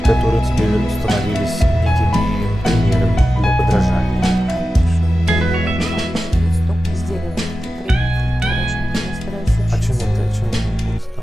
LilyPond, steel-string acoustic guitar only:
\new Staff \with { instrumentName = "Steel-string acoustic guitar" } { \time 3/4 \key e \major \tempo 4 = 115 << { r4 <e gis b e'>8 <b e'>8 <e gis b e'>4 | r4 <e gis b e'>8 <b e'>8 <e gis b e'>4 | r4 <fis b dis' fis'>4 <fis b dis' fis'>4 | r4 <e gis b e'>4 <e gis b e'>4 |
r4 <e gis b e'>8 <b e'>8 <e gis b e'>8 <b e'>8 | r4 <e gis b e'>4 <e gis b e'>4 | r2. | } \\ { b,2 r4 | e,2 r4 | b,2 r4 | e,2 r4 |
e,2 r4 | b,2 r4 | a,4 gis,4 a,4 | } >> }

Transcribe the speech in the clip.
которые тебе становились некими примерами примерами для подражания? Конечно. Для меня даже падающий листок с дерева это пример для подражания. Я стараюсь учиться. А чему ты, чему ты у листка